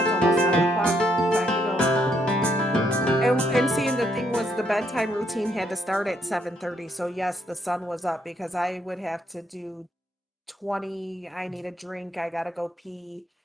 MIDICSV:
0, 0, Header, 1, 4, 480
1, 0, Start_track
1, 0, Tempo, 634249
1, 1365, Time_signature, 4, 2, 24, 8
1, 8983, End_track
2, 0, Start_track
2, 0, Title_t, "Steel-string acoustic guitar"
2, 0, Program_c, 0, 25
2, 0, Note_on_c, 0, 69, 87
2, 141, Note_off_c, 0, 69, 0
2, 164, Note_on_c, 0, 67, 83
2, 387, Note_off_c, 0, 67, 0
2, 413, Note_on_c, 0, 65, 80
2, 647, Note_on_c, 0, 67, 77
2, 656, Note_off_c, 0, 65, 0
2, 711, Note_off_c, 0, 67, 0
2, 893, Note_on_c, 0, 69, 86
2, 1225, Note_off_c, 0, 69, 0
2, 1367, Note_on_c, 0, 67, 93
2, 1602, Note_off_c, 0, 67, 0
2, 1605, Note_on_c, 0, 69, 84
2, 1821, Note_off_c, 0, 69, 0
2, 1831, Note_on_c, 0, 69, 83
2, 2073, Note_off_c, 0, 69, 0
2, 2076, Note_on_c, 0, 67, 89
2, 2274, Note_off_c, 0, 67, 0
2, 2279, Note_on_c, 0, 69, 61
2, 2324, Note_off_c, 0, 69, 0
2, 2327, Note_on_c, 0, 67, 92
2, 2660, Note_off_c, 0, 67, 0
2, 2663, Note_on_c, 0, 76, 61
2, 2682, Note_on_c, 0, 74, 85
2, 2689, Note_off_c, 0, 76, 0
2, 2795, Note_off_c, 0, 74, 0
2, 2804, Note_on_c, 0, 69, 85
2, 3151, Note_off_c, 0, 69, 0
2, 3154, Note_on_c, 0, 70, 92
2, 3283, Note_off_c, 0, 70, 0
2, 3286, Note_on_c, 0, 72, 102
2, 3640, Note_on_c, 0, 74, 96
2, 3657, Note_off_c, 0, 72, 0
2, 3758, Note_on_c, 0, 69, 100
2, 3766, Note_off_c, 0, 74, 0
2, 3851, Note_off_c, 0, 69, 0
2, 3940, Note_on_c, 0, 69, 92
2, 4122, Note_off_c, 0, 69, 0
2, 4125, Note_on_c, 0, 70, 86
2, 4226, Note_off_c, 0, 70, 0
2, 4229, Note_on_c, 0, 72, 97
2, 4594, Note_on_c, 0, 77, 90
2, 4609, Note_off_c, 0, 72, 0
2, 4705, Note_on_c, 0, 65, 103
2, 4711, Note_off_c, 0, 77, 0
2, 5050, Note_off_c, 0, 65, 0
2, 5078, Note_on_c, 0, 67, 103
2, 5441, Note_off_c, 0, 67, 0
2, 5444, Note_on_c, 0, 69, 85
2, 5919, Note_off_c, 0, 69, 0
2, 5922, Note_on_c, 0, 67, 87
2, 6160, Note_on_c, 0, 64, 78
2, 6171, Note_off_c, 0, 67, 0
2, 6853, Note_off_c, 0, 64, 0
2, 8983, End_track
3, 0, Start_track
3, 0, Title_t, "Kora"
3, 0, Program_c, 1, 46
3, 0, Note_on_c, 1, 53, 86
3, 0, Note_on_c, 1, 60, 76
3, 0, Note_on_c, 1, 67, 64
3, 0, Note_on_c, 1, 72, 72
3, 41, Note_on_c, 1, 69, 62
3, 154, Note_off_c, 1, 53, 0
3, 163, Note_on_c, 1, 53, 80
3, 278, Note_off_c, 1, 72, 0
3, 281, Note_on_c, 1, 72, 67
3, 391, Note_off_c, 1, 53, 0
3, 400, Note_on_c, 1, 53, 87
3, 637, Note_off_c, 1, 67, 0
3, 637, Note_on_c, 1, 65, 70
3, 753, Note_off_c, 1, 69, 0
3, 756, Note_on_c, 1, 69, 81
3, 995, Note_off_c, 1, 69, 0
3, 998, Note_on_c, 1, 69, 65
3, 1117, Note_off_c, 1, 60, 0
3, 1120, Note_on_c, 1, 60, 85
3, 1179, Note_off_c, 1, 72, 0
3, 1355, Note_on_c, 1, 48, 83
3, 1359, Note_on_c, 1, 64, 71
3, 1403, Note_off_c, 1, 53, 0
3, 1405, Note_off_c, 1, 65, 0
3, 1480, Note_on_c, 1, 62, 63
3, 1721, Note_on_c, 1, 55, 74
3, 1842, Note_on_c, 1, 67, 67
3, 1957, Note_off_c, 1, 64, 0
3, 1960, Note_on_c, 1, 64, 57
3, 1995, Note_off_c, 1, 69, 0
3, 2071, Note_off_c, 1, 48, 0
3, 2080, Note_on_c, 1, 48, 77
3, 2198, Note_off_c, 1, 67, 0
3, 2201, Note_on_c, 1, 67, 64
3, 2313, Note_off_c, 1, 48, 0
3, 2322, Note_on_c, 1, 48, 88
3, 2482, Note_off_c, 1, 60, 0
3, 2563, Note_on_c, 1, 60, 71
3, 2682, Note_off_c, 1, 64, 0
3, 2685, Note_on_c, 1, 64, 83
3, 2751, Note_off_c, 1, 62, 0
3, 2917, Note_off_c, 1, 64, 0
3, 2920, Note_on_c, 1, 64, 62
3, 3032, Note_off_c, 1, 55, 0
3, 3041, Note_on_c, 1, 55, 77
3, 3270, Note_off_c, 1, 67, 0
3, 3282, Note_on_c, 1, 53, 80
3, 3282, Note_on_c, 1, 69, 69
3, 3323, Note_off_c, 1, 48, 0
3, 3323, Note_off_c, 1, 55, 0
3, 3328, Note_off_c, 1, 64, 0
3, 3404, Note_on_c, 1, 67, 64
3, 3517, Note_off_c, 1, 69, 0
3, 3520, Note_on_c, 1, 69, 71
3, 3640, Note_off_c, 1, 60, 0
3, 3643, Note_on_c, 1, 60, 76
3, 3763, Note_on_c, 1, 72, 71
3, 3883, Note_off_c, 1, 69, 0
3, 3886, Note_on_c, 1, 69, 63
3, 3991, Note_off_c, 1, 53, 0
3, 4000, Note_on_c, 1, 53, 80
3, 4119, Note_off_c, 1, 72, 0
3, 4122, Note_on_c, 1, 72, 59
3, 4236, Note_off_c, 1, 53, 0
3, 4245, Note_on_c, 1, 53, 83
3, 4473, Note_off_c, 1, 67, 0
3, 4485, Note_on_c, 1, 65, 71
3, 4598, Note_off_c, 1, 69, 0
3, 4601, Note_on_c, 1, 69, 79
3, 4837, Note_off_c, 1, 69, 0
3, 4840, Note_on_c, 1, 69, 62
3, 4960, Note_off_c, 1, 60, 0
3, 4963, Note_on_c, 1, 60, 87
3, 5021, Note_off_c, 1, 72, 0
3, 5204, Note_on_c, 1, 48, 83
3, 5244, Note_off_c, 1, 53, 0
3, 5323, Note_on_c, 1, 62, 68
3, 5441, Note_on_c, 1, 64, 62
3, 5486, Note_off_c, 1, 65, 0
3, 5562, Note_on_c, 1, 55, 70
3, 5679, Note_on_c, 1, 67, 68
3, 5795, Note_off_c, 1, 64, 0
3, 5798, Note_on_c, 1, 64, 68
3, 5837, Note_off_c, 1, 69, 0
3, 5907, Note_off_c, 1, 48, 0
3, 5916, Note_on_c, 1, 48, 81
3, 6041, Note_off_c, 1, 67, 0
3, 6044, Note_on_c, 1, 67, 62
3, 6154, Note_off_c, 1, 48, 0
3, 6163, Note_on_c, 1, 48, 85
3, 6325, Note_off_c, 1, 60, 0
3, 6407, Note_on_c, 1, 60, 73
3, 6522, Note_off_c, 1, 64, 0
3, 6525, Note_on_c, 1, 64, 82
3, 6594, Note_off_c, 1, 62, 0
3, 6768, Note_off_c, 1, 64, 0
3, 6771, Note_on_c, 1, 64, 63
3, 6879, Note_off_c, 1, 55, 0
3, 6888, Note_on_c, 1, 55, 81
3, 7113, Note_off_c, 1, 67, 0
3, 7164, Note_off_c, 1, 48, 0
3, 7164, Note_off_c, 1, 55, 0
3, 7769, Note_off_c, 1, 60, 0
3, 7957, Note_off_c, 1, 64, 0
3, 8983, End_track
4, 0, Start_track
4, 0, Title_t, "Drums"
4, 291, Note_on_c, 9, 82, 52
4, 367, Note_off_c, 9, 82, 0
4, 652, Note_on_c, 9, 82, 64
4, 728, Note_off_c, 9, 82, 0
4, 1013, Note_on_c, 9, 82, 49
4, 1089, Note_off_c, 9, 82, 0
4, 1372, Note_on_c, 9, 82, 69
4, 1447, Note_off_c, 9, 82, 0
4, 1732, Note_on_c, 9, 82, 22
4, 1808, Note_off_c, 9, 82, 0
4, 1849, Note_on_c, 9, 82, 73
4, 1925, Note_off_c, 9, 82, 0
4, 2209, Note_on_c, 9, 82, 59
4, 2285, Note_off_c, 9, 82, 0
4, 2568, Note_on_c, 9, 82, 79
4, 2644, Note_off_c, 9, 82, 0
4, 2929, Note_on_c, 9, 82, 61
4, 3005, Note_off_c, 9, 82, 0
4, 3286, Note_on_c, 9, 82, 76
4, 3362, Note_off_c, 9, 82, 0
4, 3646, Note_on_c, 9, 82, 25
4, 3722, Note_off_c, 9, 82, 0
4, 3766, Note_on_c, 9, 82, 75
4, 3842, Note_off_c, 9, 82, 0
4, 4125, Note_on_c, 9, 82, 64
4, 4201, Note_off_c, 9, 82, 0
4, 4487, Note_on_c, 9, 82, 74
4, 4562, Note_off_c, 9, 82, 0
4, 4850, Note_on_c, 9, 82, 59
4, 4926, Note_off_c, 9, 82, 0
4, 5214, Note_on_c, 9, 82, 76
4, 5290, Note_off_c, 9, 82, 0
4, 5570, Note_on_c, 9, 82, 25
4, 5646, Note_off_c, 9, 82, 0
4, 5687, Note_on_c, 9, 82, 76
4, 5763, Note_off_c, 9, 82, 0
4, 5810, Note_on_c, 9, 82, 20
4, 5886, Note_off_c, 9, 82, 0
4, 6406, Note_on_c, 9, 82, 75
4, 6482, Note_off_c, 9, 82, 0
4, 6762, Note_on_c, 9, 82, 51
4, 6838, Note_off_c, 9, 82, 0
4, 8983, End_track
0, 0, End_of_file